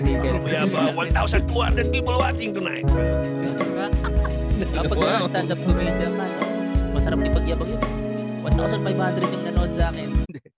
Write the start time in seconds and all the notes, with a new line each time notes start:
0.00 C#3 C#4
0.06 C#2 E4, kick, closed hi-hat
0.10 B4 D#5
0.29 closed hi-hat
0.41 closed hi-hat
0.63 closed hi-hat
0.75 cross-stick, closed hi-hat
1.11 D#2, kick, closed hi-hat
1.34 kick, closed hi-hat
1.48 closed hi-hat
1.69 B3 G#4, kick
1.82 D#4 B4, closed hi-hat
2.04 E2 E4 C#5, closed hi-hat
2.19 cross-stick, closed hi-hat
2.40 closed hi-hat
2.54 closed hi-hat
2.75 closed hi-hat
2.83 C#3 C#4
2.88 C#2 C#3 G#3 B3 E4 D#5, kick, closed hi-hat
2.94 B4 D#5
3.11 closed hi-hat
3.24 closed hi-hat
3.46 closed hi-hat
3.58 cross-stick, closed hi-hat
3.81 closed hi-hat
3.93 B1, kick, closed hi-hat
4.16 kick, closed hi-hat
4.30 closed hi-hat
4.51 kick, closed hi-hat
4.65 closed hi-hat
4.87 C#2, closed hi-hat
5.01 cross-stick, closed hi-hat
5.36 closed hi-hat
5.57 closed hi-hat
5.65 F#3 C#4
5.70 F#1 F#3 A3 C#4 G#4 A4 B4 G#5, kick, closed hi-hat
5.76 B4 D#5
5.86 E5
6.05 closed hi-hat
6.27 closed hi-hat
6.39 cross-stick, closed hi-hat
6.75 G#1, kick, closed hi-hat
6.97 kick, closed hi-hat
7.06 B2 A3
7.11 B1 A3 B3 C#4 D#5, closed hi-hat
7.17 G#4 D#5
7.33 kick, closed hi-hat
7.47 closed hi-hat
7.69 F#1, closed hi-hat
7.82 cross-stick, closed hi-hat
8.17 closed hi-hat
8.38 closed hi-hat
8.47 C#3 G#3
8.52 C#3 G#3 E4, kick, closed hi-hat
8.58 B4 D#5
8.87 closed hi-hat
9.10 closed hi-hat
9.21 cross-stick, closed hi-hat
9.57 kick, closed hi-hat
9.79 kick, closed hi-hat
9.94 closed hi-hat
10.15 kick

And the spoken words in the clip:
ticket. Mayaba, 1,200 people watching tonight. Ganun. Kapag Wow. uh, stand-up comedian ka, no? Masarap ipagyabang yun. Eh. 1,500 yung nanood sa akin.